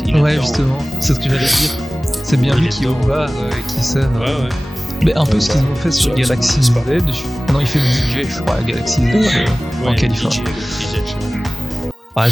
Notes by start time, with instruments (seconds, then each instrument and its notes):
Already playing: string section F#3
0.05 fingered electric bass D#2, string section D#3 A#3 F5, analog polysynth A#3 F4 F#4 D#5, synth arpeggio sound D#4, kick, closed hi-hat
0.17 fingered electric bass D#2, synth arpeggio sound A#3, closed hi-hat
0.30 fingered electric bass D#2, synth arpeggio sound F#3, open hi-hat
0.42 fingered electric bass D#2, synth arpeggio sound F3, analog polysynth A#3 F4 F#4 D#5, closed hi-hat
0.55 fingered electric bass A#1, synth arpeggio sound D#3, kick, clap, closed hi-hat
0.67 fingered electric bass D#2, synth arpeggio sound D#4, closed hi-hat
0.79 fingered electric bass D#2, synth arpeggio sound A#3, open hi-hat
0.92 fingered electric bass D#2, synth arpeggio sound F#3, analog polysynth A#3 F4 F#4 D#5, closed hi-hat
1.04 fingered electric bass A#1, synth arpeggio sound D#4, kick, closed hi-hat
1.17 fingered electric bass A#1, synth arpeggio sound A#3, closed hi-hat
1.29 fingered electric bass A#1, synth arpeggio sound F#3, analog polysynth A#3 F4 F#4 F5, open hi-hat
1.41 fingered electric bass A#1, synth arpeggio sound F3, closed hi-hat
1.54 fingered electric bass D#2, synth arpeggio sound D#3, kick, clap, closed hi-hat
1.66 fingered electric bass D#2, analog polysynth A#3 F4 F#4 C#5, synth arpeggio sound D#4, closed hi-hat
1.78 fingered electric bass D#2, synth arpeggio sound A#3, open hi-hat
1.91 fingered electric bass D#2, synth arpeggio sound F#3, closed hi-hat
2.03 fingered electric bass G#1, string section G#3 B3 G#4, analog polysynth B3 D#4 G#4 D#5, synth arpeggio sound G#4, kick, closed hi-hat
2.16 fingered electric bass G#1, synth arpeggio sound D#4, closed hi-hat
2.28 fingered electric bass G#2, synth arpeggio sound B3, open hi-hat
2.40 fingered electric bass G#1, synth arpeggio sound G#3, analog polysynth B3 D#4 G#4 D#5, closed hi-hat
2.53 fingered electric bass G#1, synth arpeggio sound D#3, kick, clap, closed hi-hat
2.65 fingered electric bass G#1, synth arpeggio sound G#4, closed hi-hat
2.78 fingered electric bass G#1, synth arpeggio sound D#4, open hi-hat
2.90 fingered electric bass F#1, synth arpeggio sound B3, analog polysynth B3 D#4 G#4 D#5, closed hi-hat
3.02 fingered electric bass G#1, synth arpeggio sound G#4, kick, closed hi-hat
3.15 fingered electric bass G#1, synth arpeggio sound D#4, closed hi-hat
3.27 fingered electric bass G#1, analog polysynth B3 D#4 G#4 F5, synth arpeggio sound B3, open hi-hat
3.40 fingered electric bass G#1, synth arpeggio sound G#3, closed hi-hat
3.52 fingered electric bass G#1, synth arpeggio sound D#3, kick, clap, closed hi-hat
3.64 fingered electric bass G#1, analog polysynth B3 D#4 G#4 C#5, synth arpeggio sound G#4, closed hi-hat
3.77 fingered electric bass G#1, synth arpeggio sound D#4, open hi-hat
3.89 fingered electric bass G#1, synth arpeggio sound B3, closed hi-hat
4.02 fingered electric bass F#1, string section C#3 F#3 A#3 F#4, analog polysynth A#3 C#4 F#4 C#5, synth arpeggio sound A#4, kick, closed hi-hat
4.14 fingered electric bass F#1, synth arpeggio sound F#4, closed hi-hat
4.27 fingered electric bass F#1, synth arpeggio sound C#4, open hi-hat
4.39 fingered electric bass F#1, synth arpeggio sound A#3, analog polysynth A#3 C#4 F#4 C#5, closed hi-hat
4.51 fingered electric bass C#2, synth arpeggio sound F#3, kick, clap, closed hi-hat
4.64 fingered electric bass F#1, synth arpeggio sound A#4, closed hi-hat
4.76 fingered electric bass F#1, synth arpeggio sound F#4, open hi-hat
4.88 fingered electric bass F#1, analog polysynth A#3 C#4 F#4 C#5, synth arpeggio sound C#4, closed hi-hat
5.01 fingered electric bass F#2, synth arpeggio sound A#4, kick, closed hi-hat
5.13 fingered electric bass F#2, synth arpeggio sound F#4, closed hi-hat
5.26 fingered electric bass F#1, synth arpeggio sound C#4, open hi-hat
5.38 fingered electric bass F#1, synth arpeggio sound A#3, analog polysynth A#3 C#4 F#4 C#5, closed hi-hat
5.50 fingered electric bass F#1, synth arpeggio sound F#3, kick, clap, closed hi-hat
5.63 fingered electric bass F#1, analog polysynth A#3 C#4 F#4 C#5, synth arpeggio sound A#4, closed hi-hat
5.75 fingered electric bass C#2, synth arpeggio sound F#4, open hi-hat
5.88 fingered electric bass F#1, synth arpeggio sound C#4, closed hi-hat
6.00 fingered electric bass B1, string section D#3 F#3 B3, analog polysynth B3 D#4 F#4 D#5, synth arpeggio sound F#4, kick, closed hi-hat
6.12 fingered electric bass B1, synth arpeggio sound D#4, closed hi-hat
6.25 fingered electric bass F#1, synth arpeggio sound B3, open hi-hat
6.37 fingered electric bass B1, synth arpeggio sound F#3, analog polysynth B3 D#4 F#4 D#5, closed hi-hat
6.50 fingered electric bass B1, synth arpeggio sound D#3, kick, clap, closed hi-hat
6.62 fingered electric bass B1, synth arpeggio sound F#4, closed hi-hat
6.75 fingered electric bass B1, synth arpeggio sound D#4, open hi-hat
6.87 fingered electric bass F#1, analog polysynth B3 D#4 F#4 D#5, synth arpeggio sound B3, closed hi-hat
6.99 fingered electric bass B1, synth arpeggio sound F#4, kick, closed hi-hat
7.12 fingered electric bass B1, synth arpeggio sound D#4, closed hi-hat
7.24 fingered electric bass B1, analog polysynth B3 D#4 F#4 F#5, synth arpeggio sound B3, open hi-hat
7.37 fingered electric bass B1, synth arpeggio sound F#3, closed hi-hat
7.49 fingered electric bass B1, synth arpeggio sound D#3, kick, clap, closed hi-hat
7.61 fingered electric bass B1, analog polysynth B3 D#4 F#4 C#5, synth arpeggio sound F#4, closed hi-hat
7.74 fingered electric bass B1, synth arpeggio sound D#4, open hi-hat
7.86 fingered electric bass B1, synth arpeggio sound B3, closed hi-hat
7.98 fingered electric bass D#2, string section F#3 A#3 F5, analog polysynth A#3 F4 F#4 D#5, synth arpeggio sound D#4, kick, closed hi-hat
8.11 fingered electric bass D#2, synth arpeggio sound A#3, closed hi-hat
8.23 fingered electric bass D#2, synth arpeggio sound F#3, open hi-hat
8.36 fingered electric bass D#2, synth arpeggio sound F3, analog polysynth A#3 F4 F#4 D#5, closed hi-hat
8.48 fingered electric bass A#1, synth arpeggio sound D#3, kick, clap, closed hi-hat
8.61 fingered electric bass D#2, synth arpeggio sound D#4, closed hi-hat
8.73 fingered electric bass D#2, synth arpeggio sound A#3, open hi-hat
8.85 fingered electric bass D#2, synth arpeggio sound F#3, analog polysynth A#3 F4 F#4 D#5, closed hi-hat
8.98 fingered electric bass A#1, synth arpeggio sound D#4, kick, closed hi-hat
9.10 fingered electric bass A#1, synth arpeggio sound A#3, closed hi-hat
9.22 fingered electric bass A#1, synth arpeggio sound F#3, analog polysynth A#3 F4 F#4, open hi-hat
9.35 fingered electric bass A#1, synth arpeggio sound F3, closed hi-hat
9.47 fingered electric bass D#2, synth arpeggio sound D#3, kick, clap, closed hi-hat
9.60 fingered electric bass D#2, analog polysynth A#3 F4 F#4 C#5, synth arpeggio sound D#4, closed hi-hat
9.72 fingered electric bass D#2, synth arpeggio sound A#3, open hi-hat
9.84 fingered electric bass D#2, synth arpeggio sound F#3, closed hi-hat
9.97 fingered electric bass G#1, string section G#3 B3 G#4, analog polysynth B3 D#4 G#4 D#5, synth arpeggio sound G#4, kick, closed hi-hat
10.09 fingered electric bass G#1, synth arpeggio sound D#4, closed hi-hat
10.22 fingered electric bass G#2, synth arpeggio sound B3, open hi-hat
10.34 fingered electric bass G#1, synth arpeggio sound G#3, analog polysynth B3 D#4 G#4 D#5, closed hi-hat
10.46 fingered electric bass G#1, synth arpeggio sound D#3, kick, clap, closed hi-hat
10.59 fingered electric bass G#1, synth arpeggio sound G#4, closed hi-hat
10.71 fingered electric bass G#1, synth arpeggio sound D#4, open hi-hat
10.84 fingered electric bass F#1, synth arpeggio sound B3, analog polysynth B3 D#4 G#4 D#5, closed hi-hat
10.96 fingered electric bass G#1, synth arpeggio sound G#4, kick, closed hi-hat
11.08 fingered electric bass G#1, synth arpeggio sound D#4, closed hi-hat
11.21 fingered electric bass G#1, analog polysynth B3 D#4 G#4 F5, synth arpeggio sound B3, open hi-hat
11.33 fingered electric bass G#1, synth arpeggio sound G#3, closed hi-hat
11.46 fingered electric bass G#1, synth arpeggio sound D#3, kick, clap, closed hi-hat
11.58 fingered electric bass G#1, analog polysynth B3 D#4 G#4 C#5, synth arpeggio sound G#4, closed hi-hat
11.70 fingered electric bass G#1, synth arpeggio sound D#4, open hi-hat
11.83 fingered electric bass G#1, synth arpeggio sound B3, closed hi-hat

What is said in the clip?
Il est Ouais, dedans. justement, c'est ce que j'allais dire. C'est bien Il lui qui est au bar et qui sert. Ouais, ouais. Mais un peu ce qu'ils ont fait sur sur- Galaxy sur Z. Ah non, il fait le DJ, je crois, à Galaxy Z Ouais. euh, en Californie. DJ à Galaxy's Edge, ouais. Ah,